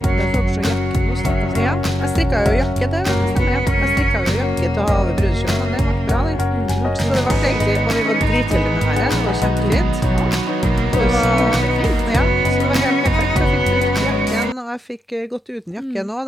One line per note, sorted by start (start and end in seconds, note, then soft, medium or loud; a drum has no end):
0.00 7.26 C#3 medium
0.00 7.26 F#3 medium
0.00 0.04 C#4 medium
0.00 0.58 C#4 medium
0.00 0.04 F#4 medium
0.00 7.26 F#4 medium
0.00 0.58 F#4 medium
0.00 0.04 A#4 medium
0.00 7.26 A#4 medium
0.00 0.58 A#4 medium
0.00 0.04 C#5 medium
0.00 4.88 D#5 medium
0.00 1.25 E5 medium
0.00 kick medium
0.00 closed hi-hat medium
0.04 0.29 F#1 medium
0.04 0.60 F#3 medium
0.04 0.58 C#5 medium
0.19 snare soft
0.34 0.59 F#1 medium
0.34 kick medium
0.34 closed hi-hat medium
0.64 0.90 F#1 medium
0.64 2.12 F#3 medium
0.64 1.19 C#4 medium
0.64 1.19 F#4 medium
0.64 1.19 A#4 medium
0.64 1.19 C#5 medium
0.64 snare medium
0.64 clap medium
0.64 closed hi-hat medium
0.95 1.20 F#1 medium
0.95 kick medium
0.95 closed hi-hat medium
1.25 1.50 F#1 medium
1.25 1.52 C#4 medium
1.25 1.52 F#4 medium
1.25 1.52 A#4 medium
1.25 1.52 E5 medium
1.25 kick medium
1.25 closed hi-hat medium
1.55 1.80 F#1 medium
1.55 1.96 C#4 medium
1.55 1.96 F#4 medium
1.55 1.96 A#4 medium
1.55 1.96 C#5 medium
1.55 closed hi-hat medium
1.84 2.10 F#1 medium
1.84 snare medium
1.84 clap medium
1.84 closed hi-hat medium
2.00 2.41 C#4 medium
2.00 2.41 F#4 medium
2.00 2.41 A#4 medium
2.00 2.41 C#5 medium
2.15 2.40 E1 medium
2.15 kick medium
2.15 closed hi-hat medium
2.46 2.71 F#1 medium
2.46 3.00 C#4 medium
2.46 3.00 F#4 medium
2.46 3.00 A#4 medium
2.46 3.00 E5 medium
2.46 kick medium
2.46 closed hi-hat medium
2.61 snare soft
2.76 3.01 F#1 medium
2.76 closed hi-hat medium
3.06 3.31 F#1 medium
3.06 3.35 A#3 medium
3.06 3.61 C#4 medium
3.06 3.61 F#4 medium
3.06 3.61 A#4 medium
3.06 3.61 C#5 medium
3.06 snare medium
3.06 clap medium
3.06 closed hi-hat medium
3.36 3.61 F#1 medium
3.36 3.69 B3 medium
3.36 kick medium
3.36 closed hi-hat medium
3.66 3.92 F#1 medium
3.66 3.94 C#4 medium
3.66 4.29 C#4 medium
3.66 3.94 F#4 medium
3.66 3.94 A#4 medium
3.66 3.94 C#5 medium
3.66 kick medium
3.66 closed hi-hat medium
3.97 4.22 F#1 medium
3.97 4.38 C#4 medium
3.97 4.38 F#4 medium
3.97 4.38 A#4 medium
3.97 4.38 C#5 medium
3.97 kick medium
3.97 closed hi-hat medium
4.27 4.52 F#1 medium
4.27 4.87 A#3 medium
4.27 snare medium
4.27 clap medium
4.27 closed hi-hat medium
4.42 4.83 C#4 medium
4.42 4.83 F#4 medium
4.42 4.83 A#4 medium
4.42 4.83 C#5 medium
4.57 4.82 E1 medium
4.57 closed hi-hat medium
4.87 5.13 F#1 medium
4.87 6.66 A#3 medium
4.87 5.42 C#4 medium
4.87 5.42 F#4 medium
4.87 5.42 A#4 medium
4.87 5.42 D#5 medium
4.87 kick medium
4.87 closed hi-hat medium
5.18 5.43 F#1 medium
5.18 kick medium
5.18 closed hi-hat medium
5.48 5.73 F#1 medium
5.48 6.03 C#4 medium
5.48 6.03 F#4 medium
5.48 6.03 A#4 medium
5.48 6.03 E5 medium
5.48 snare medium
5.48 clap medium
5.48 closed hi-hat medium
5.79 6.04 F#1 medium
5.79 kick medium
5.79 closed hi-hat medium
6.09 6.34 F#1 medium
6.09 6.36 C#4 medium
6.09 6.36 F#4 medium
6.09 6.36 A#4 medium
6.09 6.36 C#5 medium
6.09 kick medium
6.09 closed hi-hat medium
6.39 6.64 F#1 medium
6.39 6.80 C#4 medium
6.39 6.80 F#4 medium
6.39 6.80 A#4 medium
6.39 6.80 C#5 medium
6.39 6.67 F#5 medium
6.39 closed hi-hat medium
6.69 6.94 F#1 medium
6.69 6.97 G#5 medium
6.69 snare soft
6.69 closed hi-hat medium
6.84 7.25 C#4 medium
6.84 7.25 F#4 medium
6.84 7.25 A#4 medium
6.84 7.25 D#5 medium
6.99 7.25 F#1 medium
6.99 7.31 A#3 medium
6.99 7.28 A#5 medium
6.99 snare medium
6.99 closed hi-hat medium
7.15 snare medium
7.29 7.55 G#1 medium
7.29 7.60 G#2 medium
7.29 8.17 G#2 medium
7.29 12.10 D#3 medium
7.29 7.60 D#3 medium
7.29 9.40 G#3 medium
7.29 7.60 G#3 medium
7.29 7.92 B3 medium
7.29 7.60 B3 medium
7.29 14.52 D#4 medium
7.29 7.57 D#4 medium
7.29 7.59 D#4 medium
7.29 9.40 G#4 medium
7.29 7.57 G#4 medium
7.29 7.57 B4 medium
7.29 7.58 B4 medium
7.29 7.57 D#5 medium
7.29 kick medium
7.29 closed hi-hat medium
7.29 crash medium
7.59 7.98 G#1 medium
7.59 7.88 G#3 soft
7.59 7.90 B3 soft
7.59 8.01 D#4 medium
7.59 7.91 D#4 soft
7.59 8.01 G#4 medium
7.59 7.90 B4 medium
7.59 8.01 B4 medium
7.59 8.01 D#5 medium
7.59 closed hi-hat medium
7.75 closed hi-hat soft
7.89 8.20 G#3 medium
7.89 8.21 B3 medium
7.89 8.23 C#4 medium
7.89 8.20 D#4 medium
7.89 8.18 B4 medium
7.89 snare medium
7.89 clap medium
7.89 closed hi-hat medium
8.05 8.46 D#4 medium
8.05 8.46 G#4 medium
8.05 8.46 B4 medium
8.05 8.46 D#5 medium
8.20 8.46 G#1 medium
8.20 8.50 G#3 soft
8.20 8.51 B3 soft
8.20 8.51 D#4 medium
8.20 8.51 D#4 loud
8.20 8.50 B4 soft
8.20 kick medium
8.20 closed hi-hat medium
8.36 closed hi-hat soft
8.50 8.76 G#1 medium
8.50 8.81 G#2 medium
8.50 8.81 D#3 medium
8.50 8.82 G#3 medium
8.50 8.81 B3 medium
8.50 9.39 B3 medium
8.50 8.92 D#4 medium
8.50 8.80 D#4 medium
8.50 8.92 G#4 medium
8.50 8.92 B4 medium
8.50 8.79 B4 medium
8.50 8.92 D#5 medium
8.50 kick medium
8.50 closed hi-hat medium
8.80 9.06 G#1 medium
8.80 9.09 G#3 soft
8.80 9.10 B3 medium
8.80 9.11 D#4 soft
8.80 9.11 B4 medium
8.80 closed hi-hat medium
8.96 9.23 D#4 medium
8.96 9.23 G#4 medium
8.96 9.24 B4 medium
8.96 9.24 F#5 medium
8.96 closed hi-hat medium
9.10 9.36 A#1 medium
9.10 9.41 G#3 medium
9.10 9.42 B3 medium
9.10 9.42 D#4 medium
9.10 9.40 B4 medium
9.10 snare medium
9.10 clap medium
9.10 closed hi-hat medium
9.26 9.40 D#4 medium
9.26 9.42 G#4 medium
9.26 9.40 B4 medium
9.26 9.42 F#5 medium
9.41 9.91 B1 medium
9.41 10.29 B2 medium
9.41 14.52 F#3 medium
9.41 9.71 B3 soft
9.41 9.96 D#4 medium
9.41 9.72 D#4 medium
9.41 14.52 F#4 medium
9.41 9.96 F#4 medium
9.41 9.72 B4 medium
9.41 9.96 B4 medium
9.41 9.96 D#5 loud
9.41 closed hi-hat medium
9.57 closed hi-hat soft
9.71 10.02 B2 medium
9.71 10.02 F#3 medium
9.71 9.86 G#3 medium
9.71 10.02 B3 medium
9.71 10.02 D#4 medium
9.71 10.00 B4 medium
9.71 kick loud
9.71 closed hi-hat medium
10.01 10.40 B1 medium
10.01 10.65 F#3 medium
10.01 10.32 B3 soft
10.01 10.43 D#4 medium
10.01 10.33 D#4 medium
10.01 10.43 F#4 medium
10.01 10.32 B4 medium
10.01 10.43 B4 medium
10.01 10.43 C#5 medium
10.01 kick medium
10.01 closed hi-hat medium
10.18 closed hi-hat soft
10.32 10.62 F#3 medium
10.32 10.63 B3 medium
10.32 10.63 D#4 medium
10.32 10.61 B4 medium
10.32 snare medium
10.32 clap medium
10.32 closed hi-hat medium
10.47 10.88 D#4 medium
10.47 10.88 F#4 medium
10.47 10.89 B4 medium
10.47 10.89 C#5 medium
10.62 10.88 B1 medium
10.62 10.95 A#3 medium
10.62 10.92 B3 soft
10.62 10.93 D#4 soft
10.62 10.93 B4 medium
10.62 kick medium
10.62 closed hi-hat medium
10.78 closed hi-hat soft
10.92 11.18 B1 medium
10.92 11.23 B2 medium
10.92 11.24 F#3 medium
10.92 11.85 B3 loud
10.92 11.24 B3 medium
10.92 11.34 D#4 medium
10.92 11.23 D#4 medium
10.92 11.34 F#4 medium
10.92 11.34 B4 medium
10.92 11.21 B4 medium
10.92 11.34 C#5 medium
10.92 kick medium
10.92 closed hi-hat medium
11.22 11.48 B1 medium
11.22 11.53 B3 soft
11.22 11.54 D#4 medium
11.22 11.53 B4 soft
11.22 closed hi-hat medium
11.38 11.66 D#4 medium
11.38 11.66 F#4 medium
11.38 11.66 B4 medium
11.38 11.66 D#5 medium
11.38 closed hi-hat medium
11.53 11.84 B1 medium
11.53 11.84 F#3 medium
11.53 11.84 B3 medium
11.53 11.83 D#4 medium
11.53 11.82 B4 medium
11.53 snare medium
11.53 clap medium
11.53 closed hi-hat medium
11.68 12.10 D#4 medium
11.68 12.10 F#4 medium
11.68 12.10 B4 medium
11.68 12.10 D#5 medium
11.83 12.09 E1 medium
11.83 12.14 A#3 medium
11.83 12.13 B3 soft
11.83 12.15 D#4 medium
11.83 12.14 B4 medium
11.83 kick medium
11.83 open hi-hat medium
11.99 closed hi-hat soft
12.13 12.39 F#1 loud
12.13 12.44 F#2 medium
12.13 12.45 C#3 medium
12.13 14.52 C#3 medium
12.13 12.45 F#3 medium
12.13 12.77 B3 loud
12.13 12.45 B3 medium
12.13 12.41 C#4 medium
12.13 12.44 C#4 medium
12.13 12.41 F#4 medium
12.13 12.42 B4 medium
12.13 12.43 B4 medium
12.13 12.42 C#5 medium
12.13 kick loud
12.13 closed hi-hat medium
12.44 12.82 F#1 medium
12.44 12.73 F#3 soft
12.44 12.74 B3 soft
12.44 12.86 C#4 medium
12.44 12.75 C#4 medium
12.44 12.86 F#4 medium
12.44 12.75 B4 medium
12.44 12.86 B4 medium
12.44 12.86 D#5 medium
12.44 closed hi-hat medium
12.60 closed hi-hat soft
12.74 13.05 F#3 medium
12.74 13.06 B3 medium
12.74 13.07 C#4 medium
12.74 13.05 C#4 medium
12.74 13.04 B4 medium
12.74 snare loud
12.74 clap medium
12.74 closed hi-hat medium
12.90 13.31 C#4 medium
12.90 13.31 F#4 medium
12.90 13.31 B4 medium
12.90 13.31 C#5 medium
13.05 13.31 F#1 medium
13.05 13.35 F#3 soft
13.05 13.36 B3 soft
13.05 13.36 C#4 medium
13.05 13.38 D#4 loud
13.05 13.35 B4 medium
13.05 kick medium
13.05 closed hi-hat medium
13.21 closed hi-hat soft
13.35 13.61 F#1 loud
13.35 13.66 F#2 medium
13.35 13.66 C#3 medium
13.35 13.66 F#3 medium
13.35 13.99 B3 loud
13.35 13.66 B3 loud
13.35 13.77 C#4 medium
13.35 13.65 C#4 medium
13.35 13.77 F#4 medium
13.35 13.77 B4 medium
13.35 13.64 B4 medium
13.35 13.77 C#5 medium
13.35 kick medium
13.35 closed hi-hat medium
13.65 13.97 F#1 loud
13.65 13.94 F#3 soft
13.65 13.96 B3 medium
13.65 13.96 C#4 medium
13.65 13.96 B4 medium
13.65 closed hi-hat medium
13.81 14.08 C#4 medium
13.81 14.08 F#4 medium
13.81 14.08 B4 medium
13.81 14.09 C#5 medium
13.81 closed hi-hat soft
13.95 14.27 G#1 medium
13.95 14.26 F#3 medium
13.95 14.44 G#3 medium
13.95 14.27 B3 medium
13.95 14.26 C#4 medium
13.95 14.25 B4 medium
13.95 snare medium
13.95 clap medium
13.95 closed hi-hat medium
14.11 14.52 C#4 medium
14.11 14.52 F#4 medium
14.11 14.52 B4 medium
14.11 14.52 C#5 medium
14.26 14.52 E1 medium
14.26 14.52 F#3 soft
14.26 14.52 B3 medium
14.26 14.52 C#4 medium
14.26 14.52 B4 medium
14.26 open hi-hat medium
14.42 14.52 A#3 medium
14.42 closed hi-hat soft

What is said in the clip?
Det får dere se jakken nå strikka seg. Ja, jeg strikka jo jakke, det, det stemmer, ja. Jeg strikka jo jakke til å ha over brudekjolen, og den ble bra, den. Mm, det ble Så det ble egentlig, og vi var dritheldige med været, det var jo kjempefint. Du, ja. Det var jo kjempefint. Ja, så det var helt perfekt. Jeg fikk brukt jakken, og jeg fikk eh, gått uten jakke Mm.